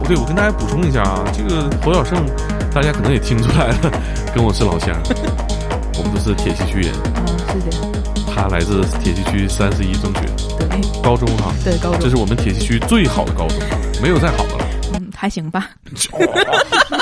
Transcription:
Already playing: G#2 D#3 G#4 D#5 A#5
0.05 A#3, clap, closed hi-hat
0.16 G#1 G#3, open hi-hat
0.27 G#1, closed hi-hat
0.38 B3, kick, clap, closed hi-hat
0.49 closed hi-hat
0.60 G#1, open hi-hat
0.72 G#1 G#3, closed hi-hat
0.83 G#3, kick, closed hi-hat
0.94 closed hi-hat
1.05 G#1 G#3, open hi-hat
1.16 G#1 G#3, closed hi-hat
1.27 kick, clap, closed hi-hat
1.38 closed hi-hat
1.49 G#1, open hi-hat
1.61 G#1, closed hi-hat
1.72 A#3, kick, closed hi-hat
1.83 A#3, clap, closed hi-hat
1.94 G#1 G#3, open hi-hat
2.05 G#1, closed hi-hat
2.16 B3, kick, clap, closed hi-hat
2.27 closed hi-hat
2.38 G#1, open hi-hat
2.49 G#1 G#3, closed hi-hat
2.60 G#3, kick, closed hi-hat
2.72 closed hi-hat
2.83 G#1 G#3, open hi-hat
2.94 G#1 G#3, closed hi-hat
3.05 kick, clap, closed hi-hat
3.16 closed hi-hat
3.27 G#1, open hi-hat
3.38 G#1, closed hi-hat
3.49 A#3, kick, closed hi-hat
3.61 A#3, clap, closed hi-hat
3.72 G#1 G#3, open hi-hat
3.83 G#1, closed hi-hat
3.94 B3, kick, clap, closed hi-hat
4.05 closed hi-hat
4.16 G#1, open hi-hat
4.27 G#1 G#3, closed hi-hat
4.38 G#3, kick, closed hi-hat, tambourine
4.49 closed hi-hat
4.60 G#1 G#3, open hi-hat, tambourine
4.72 G#1 G#3, closed hi-hat, tambourine
4.83 kick, clap, closed hi-hat, tambourine
4.94 closed hi-hat
5.05 G#1, open hi-hat, tambourine
5.16 G#1, closed hi-hat, tambourine
5.27 A#3, kick, closed hi-hat, tambourine
5.38 A#3, clap, closed hi-hat
5.49 G#1 G#3, open hi-hat, tambourine
5.61 G#1, closed hi-hat, tambourine
5.72 B3, kick, clap, closed hi-hat, tambourine
5.83 closed hi-hat
5.94 G#1, open hi-hat, tambourine
6.05 G#1 G#3, closed hi-hat, tambourine
6.16 G#3, kick, closed hi-hat, tambourine
6.27 closed hi-hat
6.38 G#1 G#3, open hi-hat, tambourine
6.49 G#1 G#3, closed hi-hat, tambourine
6.60 kick, clap, closed hi-hat, tambourine
6.72 closed hi-hat
6.83 G#1, open hi-hat, tambourine
6.94 G#1, closed hi-hat, tambourine
7.05 A#3, kick, closed hi-hat, tambourine
7.16 A#3, clap, closed hi-hat
7.27 G#1 G#3, open hi-hat, tambourine
7.38 G#1, closed hi-hat, tambourine
7.49 B3, kick, clap, closed hi-hat, tambourine
7.61 closed hi-hat
7.72 G#1, open hi-hat, tambourine
7.83 G#1 G#3, closed hi-hat, tambourine
7.94 G#3, kick, closed hi-hat, tambourine
8.05 closed hi-hat
8.16 G#1 G#3, open hi-hat, tambourine
8.27 G#1 G#3, closed hi-hat, tambourine
8.38 kick, clap, closed hi-hat, tambourine
8.50 closed hi-hat
8.60 G#1, open hi-hat, tambourine
8.72 G#1, closed hi-hat, tambourine
8.83 A#3, kick, closed hi-hat, tambourine
8.94 A#3, clap, closed hi-hat
9.05 G#1 G#3, open hi-hat, tambourine
9.16 G#1, closed hi-hat, tambourine
9.27 B3, kick, clap, closed hi-hat, tambourine
9.38 closed hi-hat
9.49 G#1, open hi-hat, tambourine
9.61 G#1 G#3, closed hi-hat, tambourine
9.72 G#3, kick, closed hi-hat, tambourine
9.83 closed hi-hat, tambourine
9.94 G#1 G#3, open hi-hat, tambourine
10.05 G#1 G#3, closed hi-hat, tambourine
10.16 kick, clap, closed hi-hat, tambourine
10.27 closed hi-hat, tambourine
10.38 G#1, open hi-hat, tambourine
10.49 G#1, closed hi-hat, tambourine
10.60 A#3, kick, closed hi-hat, tambourine
10.72 A#3, clap, closed hi-hat, tambourine
10.83 G#1 G#3, open hi-hat, tambourine
10.94 G#1, closed hi-hat, tambourine
11.05 B3, kick, clap, closed hi-hat, tambourine
11.16 closed hi-hat, tambourine
11.27 G#1, snare, open hi-hat, tambourine
11.38 G#1 G#3, snare, closed hi-hat, tambourine
11.49 G#3 G#4, kick, closed hi-hat, crash, tambourine, sub drop
11.61 D#5 A#5, closed hi-hat
11.71 G#1 G#3, open hi-hat, tambourine
11.83 G#1 G#3, closed hi-hat, tambourine
11.94 kick, clap, closed hi-hat, tambourine
12.05 closed hi-hat
12.16 G#1, open hi-hat, tambourine
12.27 G#1, closed hi-hat, tambourine
12.38 A#3, kick, closed hi-hat, tambourine
12.49 A#3, closed hi-hat
12.60 G#1 G#3, open hi-hat, tambourine
12.72 G#1, closed hi-hat, tambourine
12.83 B3 D#4 G#4 D#5, kick, clap, closed hi-hat, tambourine
12.94 closed hi-hat
13.05 G#1 D#4 G#4 D#5, open hi-hat, tambourine
13.16 G#1 G#3, closed hi-hat, tambourine
13.27 G#3, kick, closed hi-hat, tambourine
13.38 closed hi-hat
13.49 G#1 G#3, open hi-hat, tambourine
13.61 G#1 G#3, closed hi-hat, tambourine
13.72 kick, clap, closed hi-hat, tambourine
13.83 closed hi-hat
13.94 G#1, open hi-hat, tambourine
14.05 G#1, closed hi-hat, tambourine
14.16 A#3, kick, closed hi-hat, tambourine
14.27 A#3 D#4 G#4 D#5, closed hi-hat
14.38 G#1 G#3 D#4 G#4 D#5, open hi-hat, tambourine
14.50 G#1, closed hi-hat, tambourine
14.60 B3, kick, clap, closed hi-hat, tambourine
14.72 closed hi-hat
14.83 G#1, open hi-hat, tambourine
14.94 G#1 G#3, closed hi-hat, tambourine

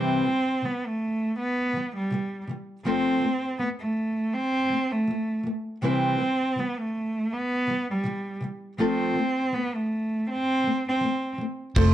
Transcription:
Already playing: C3 E3 G3 C4 E4 B4
0.24 C3 E3 G3
0.62 C3 E3 G3 B3
0.86 A3
1.38 B3
1.73 C3 E3 G3
1.96 G3
2.10 C3 E3 G3
2.47 C3 E3 G3
2.85 F3 A3 C4 F4 A4
3.22 F3 A3
3.59 F3 A3 B3
3.79 A3
4.34 C4
4.70 F3 A3
4.91 A3
5.08 F3 A3
5.43 F3 A3
5.82 C3 E3 G3 C4 E4 B4
6.18 C3 E3 G3
6.56 C3 E3 G3 B3
6.79 A3
7.33 B3
7.67 C3 E3 G3
7.90 G3
8.04 C3 E3 G3
8.41 C3 E3 G3
8.78 F3 A3 C4 F4 A4
9.16 F3 A3
9.52 F3 A3 B3
9.75 A3
10.30 C4
10.64 F3 A3
10.88 C4
11.01 F3 A3
11.38 F3 A3
11.76 F1 F3 A3 C4 E4 A4 C5, kick, crash

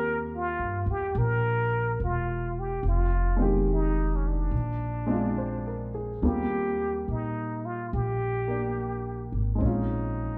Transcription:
Already playing: D#2 A#3 C4 F4 G4 A#4
0.36 F4
0.59 G2
0.86 E2
0.91 G4
1.15 A#1 A#4
2.00 E1 F4
2.59 G4
2.83 F1
2.88 F4
3.36 D#3 G#3 C4
3.42 G4
3.73 D#4
4.16 C#4
4.28 D4
4.51 A#1
5.06 G#3 C4 D4
5.11 F4
5.38 C5
5.67 A#4
5.94 G#4
6.22 D#2 G3 A#3 C4 F4
6.27 G4
7.08 A#2 D#4
7.65 F4
7.93 A#1 G4
8.48 A#3 D4
9.32 G#1
9.55 G#3 C4
9.61 A#1 C#4 D#4
9.66 F4

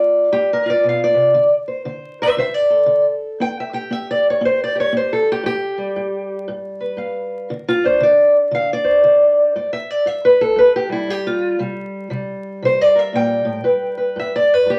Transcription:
Already playing: G2 F4 D5
0.32 G2 G4
0.53 A#4
0.66 F4
0.70 D5
0.84 B2
0.89 F5
1.04 D5
1.14 C3
1.34 D3
1.68 C5
1.85 D3 C5
2.22 C5 E5
2.37 D3 C5 E5
2.54 D5
2.70 A4
2.86 D3
3.40 C4 G5
3.60 E5
3.73 G4 G5
3.91 C4 E5
4.11 D5
4.30 C#5
4.41 C4
4.45 C5
4.64 D5
4.75 G4
4.80 C#5
4.93 C4
4.97 C5
5.13 A4
5.32 G4
5.43 G2 G4
5.78 G3
5.96 G2
6.48 G2
6.80 B4
6.97 G2 F5
7.50 D3 A#4
7.68 F4
7.84 D4 C5
8.01 D3 D5
8.51 D3 F5
8.73 D5
8.84 C5
9.04 D3 C5
9.56 G2 D5
9.73 E5
9.90 D5
10.06 G2 E5
10.25 B4
10.41 A4
10.56 G2 B4
10.76 G4
10.89 G3 E4
11.08 G2 G4
11.27 F4
11.59 C3 G3
12.10 C3 G3
12.62 C3 C5
12.81 D5
12.95 A#4 E5
13.13 A#2 G5
13.45 A2
13.64 G2 B4
13.97 B4
14.16 G2 E5
14.36 D5
14.54 B4
14.66 G2 G4

